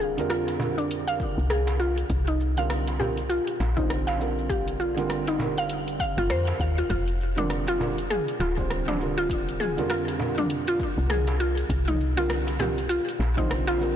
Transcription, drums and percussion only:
0.00 darbuka ka soft
0.00 shaker medium
0.18 closed hi-hat soft
0.18 shaker soft
0.30 cross-stick loud
0.30 closed hi-hat medium
0.30 shaker soft
0.48 closed hi-hat soft
0.48 darbuka ka medium
0.60 darbuka tek medium
0.60 darbuka dum medium
0.60 shaker medium
0.77 closed hi-hat soft
0.77 darbuka ka soft
0.77 shaker soft
0.91 closed hi-hat medium
0.91 shaker soft
1.08 closed hi-hat soft
1.20 kick loud
1.20 shaker medium
1.39 shaker soft
1.50 cross-stick medium
1.50 closed hi-hat medium
1.50 shaker soft
1.67 closed hi-hat soft
1.67 darbuka tek medium
1.81 shaker medium
1.98 closed hi-hat soft
1.98 shaker soft
2.10 kick loud
2.10 closed hi-hat medium
2.10 shaker soft
2.27 closed hi-hat soft
2.40 shaker medium
2.57 closed hi-hat soft
2.57 darbuka tek soft
2.57 shaker soft
2.70 cross-stick loud
2.70 closed hi-hat medium
2.70 shaker soft
2.88 closed hi-hat soft
2.88 darbuka ka medium
3.00 darbuka tek medium
3.00 darbuka dum loud
3.00 shaker medium
3.17 closed hi-hat soft
3.17 shaker soft
3.30 closed hi-hat medium
3.30 shaker soft
3.47 closed hi-hat soft
3.60 darbuka tek medium
3.60 shaker medium
3.78 kick loud
3.78 shaker soft
3.90 cross-stick medium
3.90 closed hi-hat medium
3.90 shaker soft
4.08 closed hi-hat soft
4.08 darbuka tek medium
4.21 shaker medium
4.39 shaker soft
4.50 kick loud
4.50 closed hi-hat medium
4.50 shaker soft
4.68 closed hi-hat soft
4.81 darbuka ka soft
4.81 shaker medium
4.98 closed hi-hat soft
4.98 shaker soft
5.10 cross-stick medium
5.10 closed hi-hat medium
5.10 shaker soft
5.27 closed hi-hat soft
5.27 darbuka ka medium
5.39 darbuka tek medium
5.39 darbuka dum medium
5.39 shaker medium
5.57 closed hi-hat soft
5.57 darbuka ka soft
5.57 shaker soft
5.69 closed hi-hat medium
5.69 shaker soft
5.88 closed hi-hat soft
6.00 kick loud
6.00 shaker medium
6.19 shaker soft
6.30 cross-stick medium
6.30 closed hi-hat medium
6.30 shaker soft
6.47 closed hi-hat soft
6.47 darbuka tek medium
6.60 kick medium
6.60 shaker medium
6.78 closed hi-hat soft
6.78 shaker soft
6.90 kick loud
6.90 closed hi-hat medium
6.90 shaker soft
7.08 closed hi-hat soft
7.21 shaker medium
7.37 closed hi-hat soft
7.37 mid tom medium
7.37 darbuka tek soft
7.37 shaker soft
7.50 cross-stick medium
7.50 closed hi-hat medium
7.50 shaker soft
7.67 closed hi-hat soft
7.67 darbuka ka medium
7.81 darbuka tek medium
7.81 darbuka dum medium
7.81 shaker medium
7.98 closed hi-hat soft
7.98 shaker soft
8.11 closed hi-hat medium
8.11 mid tom medium
8.11 shaker soft
8.28 closed hi-hat soft
8.41 darbuka tek medium
8.41 shaker medium
8.57 kick loud
8.57 shaker soft
8.70 cross-stick medium
8.70 closed hi-hat medium
8.70 shaker soft
8.88 closed hi-hat soft
8.88 mid tom medium
8.88 darbuka tek medium
9.01 shaker medium
9.19 shaker soft
9.30 kick loud
9.30 closed hi-hat medium
9.30 shaker soft
9.49 closed hi-hat soft
9.60 mid tom medium
9.60 darbuka ka soft
9.60 shaker medium
9.78 closed hi-hat soft
9.78 shaker soft
9.90 cross-stick medium
9.90 closed hi-hat medium
9.90 shaker soft
10.08 closed hi-hat soft
10.08 darbuka ka medium
10.20 darbuka tek medium
10.20 darbuka dum medium
10.20 shaker medium
10.38 closed hi-hat soft
10.38 mid tom medium
10.38 darbuka ka soft
10.38 shaker soft
10.50 closed hi-hat medium
10.50 shaker soft
10.67 closed hi-hat soft
10.80 kick loud
10.80 shaker medium
10.98 shaker soft
11.10 cross-stick medium
11.10 closed hi-hat medium
11.10 mid tom medium
11.10 shaker soft
11.27 closed hi-hat soft
11.27 darbuka tek medium
11.40 shaker medium
11.57 closed hi-hat soft
11.57 shaker soft
11.70 kick loud
11.70 closed hi-hat medium
11.70 shaker soft
11.88 closed hi-hat soft
11.88 mid tom medium
12.01 shaker medium
12.17 closed hi-hat soft
12.17 darbuka tek soft
12.17 shaker soft
12.30 cross-stick loud
12.30 closed hi-hat medium
12.30 shaker soft
12.47 closed hi-hat soft
12.47 darbuka ka medium
12.59 mid tom medium
12.59 darbuka tek medium
12.59 darbuka dum medium
12.59 shaker medium
12.78 closed hi-hat soft
12.78 shaker soft
12.91 closed hi-hat medium
12.91 shaker soft
13.09 closed hi-hat soft
13.20 darbuka tek medium
13.20 shaker medium
13.37 kick medium
13.37 mid tom medium
13.37 shaker soft
13.51 cross-stick medium
13.51 closed hi-hat medium
13.51 shaker soft
13.68 closed hi-hat soft
13.68 darbuka tek medium
13.81 shaker medium

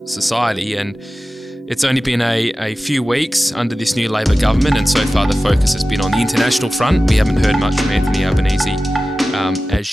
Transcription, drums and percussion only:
4.26 kick loud
4.26 closed hi-hat medium
4.37 closed hi-hat soft
4.54 kick medium
4.61 closed hi-hat medium
4.72 low woodblock medium
4.79 open hi-hat soft
4.96 snare loud
4.96 closed hi-hat medium
5.25 low woodblock soft
5.32 closed hi-hat medium
5.49 kick loud
5.67 closed hi-hat medium
5.78 closed hi-hat soft
5.95 open hi-hat soft
6.02 closed hi-hat medium
6.13 low woodblock medium
6.38 snare loud
6.38 closed hi-hat medium
6.73 closed hi-hat medium
7.08 kick loud
7.08 closed hi-hat medium
7.26 closed hi-hat soft
7.37 kick medium
7.44 closed hi-hat medium
7.54 low woodblock medium
7.61 open hi-hat soft
7.79 snare loud
7.79 closed hi-hat medium
8.07 low woodblock soft
8.14 closed hi-hat medium
8.32 kick loud
8.50 closed hi-hat medium
8.60 closed hi-hat soft
8.60 low woodblock medium
8.78 open hi-hat soft
8.85 closed hi-hat medium
8.95 low woodblock medium
9.20 snare loud
9.20 closed hi-hat medium
9.55 closed hi-hat medium

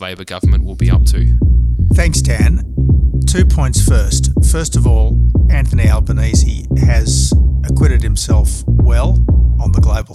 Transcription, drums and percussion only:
0.43 kick loud
0.43 closed hi-hat soft
0.68 closed hi-hat medium
0.81 closed hi-hat soft
0.92 kick loud
0.92 closed hi-hat soft
1.05 closed hi-hat soft
1.17 closed hi-hat medium
1.30 closed hi-hat soft
1.42 kick loud
1.42 closed hi-hat medium
1.55 closed hi-hat soft
1.66 closed hi-hat medium
1.79 closed hi-hat soft
1.91 kick loud
1.91 closed hi-hat soft
2.04 closed hi-hat soft
2.15 closed hi-hat medium
2.28 closed hi-hat soft
2.40 kick loud
2.40 closed hi-hat soft
2.53 closed hi-hat soft
2.65 closed hi-hat medium
2.78 closed hi-hat soft
2.89 kick loud
2.89 closed hi-hat soft
3.02 closed hi-hat soft
3.14 closed hi-hat medium
3.27 closed hi-hat soft
3.38 kick loud
3.38 closed hi-hat soft
3.51 closed hi-hat soft
3.63 closed hi-hat medium
3.76 closed hi-hat soft
3.88 kick loud
3.88 closed hi-hat soft
4.01 closed hi-hat soft
4.12 closed hi-hat medium
4.25 closed hi-hat soft
4.37 kick loud
4.37 closed hi-hat soft
4.50 closed hi-hat soft
4.61 closed hi-hat medium
4.74 closed hi-hat soft
4.86 kick loud
4.86 closed hi-hat soft
4.99 closed hi-hat soft
5.11 closed hi-hat medium
5.23 closed hi-hat soft
5.35 kick loud
5.35 closed hi-hat soft
5.48 closed hi-hat soft
5.60 closed hi-hat medium
5.73 closed hi-hat soft
5.84 kick loud
5.84 closed hi-hat soft
5.97 closed hi-hat soft
6.09 closed hi-hat medium
6.22 closed hi-hat soft
6.33 kick loud
6.33 closed hi-hat soft
6.46 closed hi-hat soft
6.58 closed hi-hat medium
6.71 closed hi-hat soft
6.83 kick loud
6.83 closed hi-hat soft
6.96 closed hi-hat soft
7.07 closed hi-hat medium
7.20 closed hi-hat soft
7.32 kick loud
7.32 closed hi-hat soft
7.45 closed hi-hat soft
7.56 closed hi-hat medium
7.69 closed hi-hat soft
7.81 kick loud
7.81 closed hi-hat soft
7.94 closed hi-hat soft
8.06 closed hi-hat medium
8.19 closed hi-hat soft
8.30 kick loud
8.30 closed hi-hat soft
8.43 closed hi-hat soft
8.55 closed hi-hat medium
8.68 closed hi-hat soft
8.79 kick loud
8.79 closed hi-hat soft
8.92 closed hi-hat soft
9.04 closed hi-hat medium
9.17 closed hi-hat soft
9.28 kick loud
9.28 closed hi-hat soft
9.41 closed hi-hat soft
9.53 closed hi-hat medium
9.66 closed hi-hat soft
9.78 kick loud
9.78 closed hi-hat soft
9.91 closed hi-hat soft

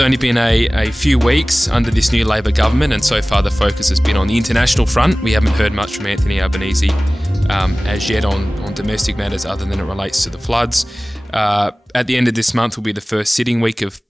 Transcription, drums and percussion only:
0.14 closed hi-hat medium
0.32 struck metal medium
0.50 kick loud
0.50 closed hi-hat medium
0.85 closed hi-hat medium
0.85 struck metal medium
1.03 closed hi-hat soft
1.03 tambourine soft
1.21 snare loud
1.21 closed hi-hat medium
1.31 struck metal soft
1.57 closed hi-hat medium
1.66 kick medium
1.66 tambourine medium
1.74 kick loud
1.84 struck metal medium
1.92 kick loud
1.92 closed hi-hat medium
2.10 struck metal medium
2.28 closed hi-hat medium
2.45 closed hi-hat soft
2.63 snare loud
2.63 closed hi-hat medium
2.63 struck metal medium
2.99 closed hi-hat medium
3.08 struck metal medium
3.34 kick loud
3.34 closed hi-hat medium
3.61 struck metal medium
3.69 closed hi-hat medium
3.87 closed hi-hat soft
3.87 tambourine soft
4.05 snare loud
4.05 closed hi-hat medium
4.05 struck metal medium
4.40 closed hi-hat medium
4.50 kick medium
4.50 tambourine medium
4.58 kick loud
4.58 struck metal medium
4.76 kick loud
4.76 closed hi-hat medium
5.04 struck metal medium
5.11 closed hi-hat medium
5.29 closed hi-hat soft
5.47 snare loud
5.47 closed hi-hat medium
5.57 struck metal medium
5.82 closed hi-hat medium
6.00 struck metal medium
6.18 kick loud
6.18 closed hi-hat medium
6.53 closed hi-hat medium
6.53 struck metal medium
6.71 closed hi-hat soft
6.71 tambourine soft
6.89 snare loud
6.89 closed hi-hat medium
6.99 struck metal medium
7.07 closed hi-hat soft
7.25 closed hi-hat medium
7.34 kick medium
7.34 tambourine medium
7.42 kick loud
7.42 closed hi-hat soft
7.52 tambourine soft
7.52 struck metal medium
7.60 kick loud
7.60 closed hi-hat medium
7.78 struck metal medium
7.96 closed hi-hat medium
8.13 closed hi-hat soft
8.13 tambourine soft
8.31 snare loud
8.31 closed hi-hat medium
8.31 struck metal medium
8.67 closed hi-hat medium
8.76 struck metal medium
8.84 closed hi-hat soft
9.02 kick loud
9.02 closed hi-hat medium
9.30 struck metal medium
9.38 closed hi-hat medium
9.55 closed hi-hat soft
9.73 snare loud
9.73 closed hi-hat medium
9.73 struck metal medium
10.09 closed hi-hat medium
10.18 kick medium
10.18 tambourine medium
10.26 kick loud
10.26 closed hi-hat soft
10.26 struck metal medium
10.44 kick loud
10.44 closed hi-hat medium
10.72 struck metal soft
10.80 closed hi-hat medium
10.98 closed hi-hat soft
11.15 snare loud
11.15 closed hi-hat medium
11.25 struck metal medium
11.51 closed hi-hat medium
11.69 closed hi-hat soft
11.69 struck metal soft
11.86 kick loud
11.86 closed hi-hat medium
12.22 closed hi-hat medium
12.22 struck metal medium
12.39 kick medium
12.39 closed hi-hat soft
12.57 snare loud
12.57 closed hi-hat medium
12.67 struck metal soft
12.93 closed hi-hat medium
13.03 kick medium
13.11 kick medium
13.11 closed hi-hat soft
13.20 struck metal medium

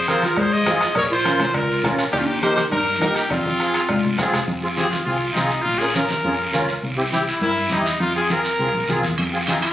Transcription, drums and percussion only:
0.08 bombo rim medium
0.08 high conga medium
0.08 short guiro medium
0.22 bombo rim medium
0.22 high conga medium
0.22 short guiro medium
0.36 bombo low medium
0.36 bombo rim medium
0.36 cowbell medium
0.36 long guiro medium
0.66 bombo rim medium
0.66 high conga medium
0.66 low timbale medium
0.66 short guiro medium
0.81 bombo rim medium
0.81 short guiro medium
0.95 bombo low medium
0.95 bombo rim medium
0.95 cowbell medium
0.95 long guiro medium
1.25 bombo rim medium
1.25 high conga medium
1.25 short guiro medium
1.39 bombo rim medium
1.39 high conga medium
1.39 low conga medium
1.39 short guiro medium
1.54 bombo low medium
1.54 bombo rim medium
1.54 cowbell medium
1.54 long guiro medium
1.84 bombo low medium
1.84 bombo rim medium
1.84 high conga medium
1.84 low conga medium
1.84 low timbale medium
1.84 short guiro medium
1.99 bombo rim medium
1.99 short guiro medium
2.13 bombo low medium
2.13 bombo rim medium
2.13 cowbell loud
2.13 long guiro medium
2.42 bombo rim medium
2.42 high conga medium
2.42 short guiro medium
2.57 bombo rim medium
2.57 high conga medium
2.57 short guiro medium
2.71 bombo low medium
2.71 bombo rim medium
2.71 cowbell medium
2.71 long guiro medium
3.01 bombo rim medium
3.01 high conga medium
3.01 low timbale medium
3.01 short guiro medium
3.16 bombo rim medium
3.16 short guiro medium
3.30 bombo low medium
3.30 bombo rim medium
3.30 cowbell medium
3.30 high conga medium
3.30 long guiro medium
3.46 high conga medium
3.60 bombo rim medium
3.60 short guiro medium
3.74 bombo rim medium
3.74 short guiro medium
3.89 bombo low medium
3.89 bombo rim medium
3.89 cowbell medium
3.89 low conga medium
3.89 long guiro medium
4.04 low conga medium
4.18 bombo low medium
4.18 bombo rim medium
4.18 low conga medium
4.18 low timbale medium
4.18 short guiro medium
4.33 bombo rim medium
4.33 low conga medium
4.33 short guiro medium
4.48 long guiro medium
4.77 high conga medium
4.77 short guiro medium
4.92 high conga medium
4.92 short guiro medium
5.07 long guiro medium
5.36 high conga medium
5.36 short guiro medium
5.50 short guiro medium
5.66 long guiro medium
5.94 high conga medium
5.94 short guiro medium
6.09 high conga medium
6.09 short guiro medium
6.23 long guiro medium
6.53 high conga medium
6.53 short guiro medium
6.69 short guiro medium
6.83 long guiro medium
7.12 high conga medium
7.12 short guiro medium
7.27 short guiro medium
7.42 long guiro medium
7.71 high conga medium
7.71 short guiro medium
7.86 short guiro medium
8.01 long guiro medium
8.30 high conga medium
8.30 short guiro medium
8.44 short guiro medium
8.60 long guiro medium
8.88 high conga medium
8.88 short guiro medium
9.03 short guiro medium
9.18 high timbale medium
9.18 long guiro medium
9.47 high conga medium
9.47 high timbale medium
9.47 short guiro medium
9.62 high timbale medium
9.62 short guiro medium

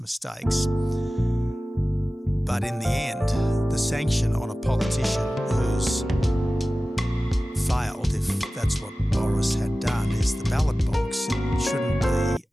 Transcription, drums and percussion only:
4.81 snare soft
5.04 snare soft
5.37 high tom medium
5.51 mid tom medium
5.87 floor tom medium
6.10 floor tom medium
6.23 kick medium
6.23 closed hi-hat medium
6.61 closed hi-hat medium
6.98 cross-stick medium
6.98 closed hi-hat medium
7.32 kick medium
7.32 closed hi-hat medium
7.69 kick medium
7.69 closed hi-hat medium
8.04 kick medium
8.04 closed hi-hat medium
8.30 cross-stick soft
8.41 cross-stick medium
8.41 closed hi-hat medium
8.64 kick medium
8.76 closed hi-hat medium
9.12 kick medium
9.12 closed hi-hat medium
9.51 closed hi-hat soft
9.87 cross-stick medium
9.87 closed hi-hat medium
10.11 cross-stick soft
10.21 kick medium
10.21 closed hi-hat medium
10.45 cross-stick soft
10.45 closed hi-hat soft
10.59 kick medium
10.59 closed hi-hat medium
10.80 kick medium
10.80 closed hi-hat soft
10.93 kick medium
10.93 closed hi-hat medium
11.30 cross-stick medium
11.30 closed hi-hat medium
11.53 kick medium
11.65 closed hi-hat medium
12.01 kick loud
12.01 closed hi-hat medium

